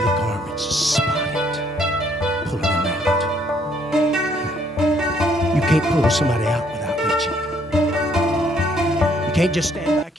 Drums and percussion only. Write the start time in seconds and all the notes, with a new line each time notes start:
0.07 tabla na, tabla ge
0.50 tabla te
0.60 tabla te
0.71 tabla ke
0.81 tabla te
0.92 tabla tin
1.35 tabla na
1.78 tabla tin, tabla ge
2.21 tabla na, tabla ge
2.42 tabla te
2.63 tabla na, tabla ge
2.85 tabla te
3.07 tabla na, tabla ge
3.49 tabla na
3.92 tabla tin
4.34 tabla te
4.56 tabla te
4.77 tabla tin, tabla ge
4.99 tabla na
5.10 tabla ke
5.20 tabla na, tabla ge
5.42 tabla ge
5.62 tabla na, tabla ge
5.83 tabla te
6.04 tabla na, tabla ge
6.46 tabla na
6.89 tabla tin
7.10 tabla na
7.31 tabla te
7.53 tabla te
7.74 tabla tin, tabla ge
7.95 tabla na
8.16 tabla na, tabla ge
8.37 tabla ge
8.58 tabla na, tabla ge
8.80 tabla ge
9.01 tabla na, tabla ge
9.43 tabla te
9.54 tabla te
9.65 tabla ke
9.75 tabla te
9.86 tabla tin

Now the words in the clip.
the garments spotted, pulling them out. You can't pull somebody out without reaching. You can't just stand back